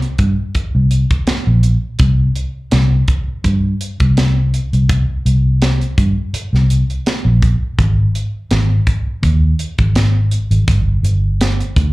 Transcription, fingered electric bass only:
0.19 0.35 G2 loud
0.55 muted fingered electric bass stroke soft
0.75 1.04 C2 medium
1.47 1.76 A#1 medium
2.00 2.29 C2 loud
2.72 3.02 C2 loud
3.44 3.73 G2 medium
4.00 4.58 C2 medium
4.73 5.02 C2 medium
5.26 5.84 C2 medium
5.98 6.14 G2 loud
6.33 muted fingered electric bass stroke soft
6.53 6.82 C2 medium
7.25 7.54 A#1 medium
7.78 8.08 G#1 medium
8.51 8.80 G#1 medium
9.23 9.52 D#2 medium
9.78 10.37 G#1 medium
10.51 10.64 G#1 medium
10.68 10.97 G1 medium
11.03 11.61 G1 medium
11.76 11.92 D2 loud

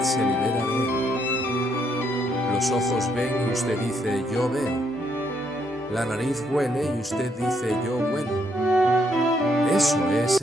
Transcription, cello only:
0.00 0.50 C3 medium
0.60 1.35 C3 medium
1.45 2.21 B2 medium
2.31 3.07 B2 medium
3.18 3.96 B2 medium
4.06 4.87 C3 soft
4.98 5.79 D3 soft
5.91 6.72 D3 soft
6.82 6.90 G2 soft
7.11 7.19 A2 soft
7.40 7.48 C3 soft
7.69 8.00 B2 soft
7.98 8.27 A2 soft
8.27 8.55 G2 soft
8.55 8.63 A2 medium
8.84 9.11 B2 medium
9.12 9.20 C3 medium
9.40 9.68 B2 medium
9.68 9.96 D3 medium
9.97 10.05 C3 soft
10.26 10.38 B2 medium

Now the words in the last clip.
se libera de él. Los ojos ven y usted dice yo veo. La nariz huele y usted dice yo huelo. Eso es